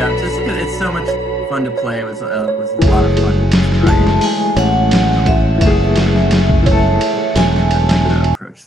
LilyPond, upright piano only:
\new Staff \with { instrumentName = "Upright piano" } { \time 4/4 \key fis \minor \tempo 4 = 86 <d b a'>2 r2 | <e a gis'>4. <e gis a>2~ <e gis a>8 | <e a gis'>4. <e a a'>2~ <e a a'>8 | }